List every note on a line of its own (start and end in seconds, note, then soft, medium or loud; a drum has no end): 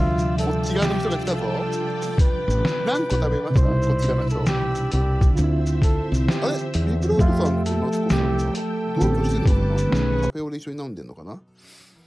0.00 1.29 D2 medium
0.00 3.49 C3 medium
0.00 3.51 F3 medium
0.00 3.54 G3 medium
0.00 0.34 F4 loud
0.00 3.52 F4 medium
0.00 5.34 D5 medium
0.00 3.56 E5 medium
0.00 3.51 G5 medium
0.00 1.70 E6 medium
0.18 shaker soft
0.38 0.79 A4 medium
0.38 closed hi-hat medium
0.38 shaker soft
0.65 shaker soft
0.82 1.25 G4 medium
0.82 snare loud
0.82 shaker medium
1.11 shaker soft
1.27 1.67 C2 medium
1.27 2.16 A4 medium
1.27 closed hi-hat medium
1.27 shaker soft
1.72 3.53 D6 medium
1.72 shaker medium
2.02 shaker medium
2.18 3.52 B4 loud
2.18 kick medium
2.18 closed hi-hat medium
2.18 shaker soft
2.48 2.62 A1 medium
2.48 shaker medium
2.65 snare loud
2.65 shaker medium
2.95 shaker soft
3.10 3.34 B1 medium
3.10 closed hi-hat medium
3.10 shaker soft
3.50 5.31 C3 medium
3.55 4.88 C2 loud
3.55 5.34 G3 medium
3.55 4.26 C5 loud
3.55 5.36 B5 medium
3.55 5.35 E6 medium
3.55 kick loud
3.55 shaker medium
3.60 5.36 B2 medium
3.64 3.68 D#4 medium
3.71 5.41 E4 medium
3.82 shaker soft
4.03 closed hi-hat medium
4.03 shaker soft
4.30 4.49 A4 medium
4.30 shaker soft
4.46 4.89 G4 medium
4.46 snare loud
4.46 shaker medium
4.75 shaker soft
4.92 5.31 C2 medium
4.92 5.34 G4 medium
4.92 closed hi-hat medium
4.92 shaker soft
5.21 kick medium
5.21 shaker soft
5.30 7.12 D3 medium
5.35 6.00 D2 medium
5.35 7.15 F4 medium
5.35 7.17 C5 medium
5.35 7.17 E5 medium
5.35 7.17 E6 medium
5.35 shaker medium
5.40 7.17 C4 soft
5.44 7.19 E4 medium
5.66 shaker medium
5.82 6.08 A4 medium
5.82 kick medium
5.82 closed hi-hat medium
5.82 shaker medium
6.12 6.26 C2 medium
6.12 shaker medium
6.28 6.70 G4 medium
6.28 snare loud
6.28 shaker medium
6.58 shaker soft
6.74 7.13 E2 medium
6.74 closed hi-hat medium
6.74 shaker soft
7.02 shaker soft
7.12 8.94 F3 medium
7.17 7.81 F2 loud
7.17 8.96 A3 medium
7.17 7.61 F4 loud
7.17 8.99 A4 medium
7.17 9.89 G5 medium
7.17 8.99 E6 medium
7.17 kick loud
7.17 shaker medium
7.21 8.99 E5 medium
7.26 7.31 F#4 medium
7.32 9.02 G4 medium
7.45 shaker soft
7.65 8.13 A4 medium
7.65 closed hi-hat medium
7.65 shaker soft
7.93 shaker soft
8.10 8.49 C2 medium
8.10 8.52 G4 medium
8.10 snare loud
8.10 shaker medium
8.39 shaker soft
8.55 9.49 A4 medium
8.55 closed hi-hat medium
8.55 shaker soft
8.96 9.90 D3 medium
8.96 9.91 B3 medium
9.01 9.40 A1 medium
9.01 9.92 C4 medium
9.01 9.93 G4 medium
9.01 9.91 A4 medium
9.01 9.91 A5 medium
9.01 9.91 D6 medium
9.01 shaker medium
9.30 shaker medium
9.46 9.85 G1 medium
9.46 10.30 B4 loud
9.46 kick medium
9.46 closed hi-hat medium
9.46 shaker medium
9.78 shaker medium
9.87 10.30 D#3 medium
9.87 10.30 A3 medium
9.87 10.30 C#6 medium
9.91 10.30 B1 medium
9.91 10.30 A3 medium
9.91 10.30 C#4 medium
9.91 10.30 G#4 medium
9.91 10.30 G#5 medium
9.91 10.30 D#6 medium
9.91 snare loud
9.91 shaker medium
10.22 shaker soft